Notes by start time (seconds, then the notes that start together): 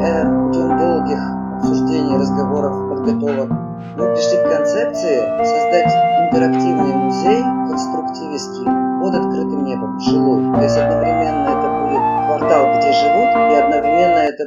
Already playing: C2 G2 C5
0.23 C3
0.70 C4
1.63 C3
2.10 G2
3.04 A#2
3.50 F3
3.98 A#3 D5
4.45 D4
4.93 E5
5.38 A#3 F5
5.85 F3
6.32 C3 G5
6.79 G3
7.25 C4
7.72 F4
8.66 C4
9.13 G3
10.06 C3
10.53 A#1 A#2 D5
11.03 F5
11.25 G5
11.46 A#3 D4 F4
11.96 A5 A#5
12.18 G5
12.41 A#3 D4 F4 F5
13.35 A#3 D4 F4
13.83 F5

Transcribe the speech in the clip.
э, путем долгих обсуждений, разговоров, подготовок, мы пришли к концепции создать интерактивный музей конструктивистский под открытым небом, жилой. То есть одновременно это будет квартал, где живут, и одновременно это